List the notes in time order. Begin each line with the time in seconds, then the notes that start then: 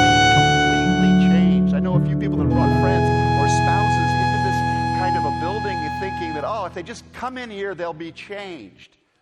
Already playing: D2 A2 F#5
0.35 D3
0.85 F#3
1.93 D3
2.36 E2
2.43 B2
2.50 B3 G#5
2.57 E4
2.64 G#4
2.71 E5